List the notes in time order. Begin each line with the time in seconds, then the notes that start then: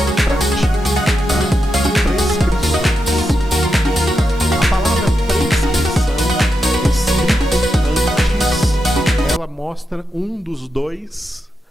Already playing: C#2 C#3 F#3 G#3 F#4
0.07 F#4 G#4, closed hi-hat, tambourine
0.18 C#3 F#3 G#3 F#4 G#4, kick, clap, closed hi-hat, tambourine
0.29 C#3 F#3 G#3 C#4 F#4 A#4 C#5, closed hi-hat, high conga
0.41 C#2 F#4 G#4, open hi-hat, tambourine
0.52 C#3 F#3 G#3 F#4 G#4, closed hi-hat, tambourine
0.63 C#3 F#3 G#3 C#4 F4 D#5 F#5, kick, closed hi-hat, tambourine
0.74 G#4, closed hi-hat
0.85 C#2 C#3 F#3 G#3 F4 F#4 G#4, open hi-hat, tambourine
0.96 G#4 D#5 F#5, closed hi-hat, tambourine
1.07 C#3 F#3 G#3 F4 F#4 G#4, kick, clap, closed hi-hat, tambourine
1.18 C#3 F#3 G#3 F4 G#4, closed hi-hat
1.29 C#2 C#4 D#5 F#5, open hi-hat, tambourine
1.41 C#3 F#3 G#3 F4 F#4 G#4, closed hi-hat, tambourine
1.52 C#3 F#3 G#3 F4 G#4, kick, closed hi-hat, tambourine
1.63 G#4, closed hi-hat
1.74 C#2 C#3 F#3 G#3 F4 G#4 C#5 F5, open hi-hat, tambourine
1.84 F#4 G#4, closed hi-hat, tambourine, high conga
1.96 C#3 F#3 G#3 F4 G#4, kick, clap, closed hi-hat, tambourine
2.07 C#3 F#3 G#3 C#4 F4 F#4 D#5, closed hi-hat, high conga
2.18 C#2 F#4 G#4, open hi-hat, tambourine
2.29 C#3 F#3 G#3 F4 G#4, closed hi-hat, tambourine
2.40 D#3 F#3 A#3 D#4 F4 C#5 F5, kick, closed hi-hat, tambourine
2.52 A#4, closed hi-hat
2.63 D#2 D#3 F#3 A#3 F4 A#4, open hi-hat, tambourine
2.74 F#4 D#5, closed hi-hat, tambourine
2.85 D#3 F#3 A#3 F4 A#4, kick, clap, closed hi-hat
2.96 D#3 F#3 A#3 F4 A#4, closed hi-hat
3.06 D#2 D#4 F#4 A#4, open hi-hat, tambourine
3.18 D#3 F#3 A#3 F4 A#4, closed hi-hat, tambourine
3.29 D#3 F#3 A#3 F4 A#4, kick, closed hi-hat, tambourine, high conga
3.41 A#4, closed hi-hat
3.51 D#2 D#3 F#3 A#3 F4 F#4 A#4, open hi-hat, tambourine
3.63 F4 A#4, closed hi-hat, tambourine
3.74 D#3 F#3 A#3 F4 A#4, kick, clap, closed hi-hat, tambourine
3.85 D#3 F#3 A#3 D#4 F4 F#4 A#4, closed hi-hat, high conga
3.96 D#2 F4 A#4, open hi-hat, tambourine
4.07 D#3 F#3 A#3 F4 F#4 A#4, closed hi-hat, tambourine
4.18 D#3 F#3 A#3 D#4 F4 C#5 F5, kick, closed hi-hat, tambourine
4.30 A#4, closed hi-hat
4.40 D#2 D#3 F#3 A#3 F4 A#4, open hi-hat, tambourine
4.52 F#4 C#5 F5, closed hi-hat, tambourine
4.63 D#3 F#3 A#3 F4 A#4, kick, clap, closed hi-hat, tambourine
4.74 D#3 F#3 A#3 F4 A#4, closed hi-hat
4.85 D#2 D#4 A#4 C#5, open hi-hat, tambourine
4.96 D#3 F#3 A#3 F4 A#4, closed hi-hat, tambourine
5.07 D#3 F#3 A#3 F4 A#4, kick, closed hi-hat, tambourine
5.18 A#4, closed hi-hat
5.29 D#2 D#3 F#3 A#3 F4 F#4 A#4, open hi-hat, tambourine
5.41 F4 A#4, closed hi-hat, tambourine, high conga
5.52 D#3 F#3 A#3 F4 A#4, kick, clap, closed hi-hat, tambourine
5.63 D#3 F#3 A#3 D#4 F4 F#4 A#4, closed hi-hat, high conga
5.74 D#2 F4 A#4, open hi-hat, tambourine
5.85 D#3 F#3 A#3 F4 F#4 A#4, closed hi-hat, tambourine
5.96 D#3 F#3 B3 D#4 F#4 D#5 F#5, kick, closed hi-hat, ride, tambourine
6.07 B4, closed hi-hat
6.18 B1 D#3 F#3 B3 F#4 B4, open hi-hat, ride, tambourine
6.29 B4 D#5 F#5, closed hi-hat, tambourine
6.40 D#3 F#3 B3 F#4 B4 D#5, kick, clap, closed hi-hat, ride, tambourine
6.52 D#3 F#3 B3 F#4 B4, closed hi-hat
6.63 B1 D#4 A#4 C#5, open hi-hat, ride, tambourine
6.73 D#3 F#3 B3 F#4 B4, closed hi-hat, tambourine
6.85 D#3 F#3 B3 F#4 B4, kick, closed hi-hat, ride, tambourine, high conga
6.96 B4, closed hi-hat
7.07 B1 D#3 F#3 B3 F#4 A#4 B4 C#5, open hi-hat, ride, tambourine
7.18 F#4 B4, closed hi-hat, tambourine
7.29 D#3 F#3 B3 F#4 B4, kick, clap, closed hi-hat, ride, tambourine
7.41 D#3 F#3 B3 D#4 F#4 A#4 C#5, closed hi-hat, high conga
7.52 B1 F#4 B4, open hi-hat, ride, tambourine
7.63 D#3 F#3 B3 F#4 B4, closed hi-hat, tambourine
7.74 D#3 F#3 B3 D#4 G#4 D#5 F#5, kick, closed hi-hat, ride, tambourine
7.85 B4, closed hi-hat
7.96 B1 D#3 F#3 B3 F#4 G#4 B4, open hi-hat, ride, tambourine
8.07 B4 D#5 F#5, closed hi-hat, tambourine
8.18 D#3 F#3 B3 G#4 B4 D#5, kick, clap, closed hi-hat, ride, tambourine
8.29 D#3 F#3 B3 G#4 B4, closed hi-hat
8.40 B1 D#4 D#5 F#5, open hi-hat, ride, tambourine
8.52 D#3 F#3 B3 F#4 G#4 B4, closed hi-hat, tambourine
8.63 D#3 F#3 B3 G#4 B4, kick, closed hi-hat, ride, tambourine
8.74 B4, closed hi-hat
8.85 B1 D#3 F#3 B3 G#4 B4 D#5 F#5, open hi-hat, ride, tambourine
8.96 F#4 B4, closed hi-hat, tambourine, high conga
9.07 D#3 F#3 B3 G#4 B4, kick, clap, closed hi-hat, ride, tambourine
9.18 D#3 F#3 B3 D#4 G#4 B4 D#5, closed hi-hat, high conga
9.29 B1 F#4 B4, open hi-hat, ride, tambourine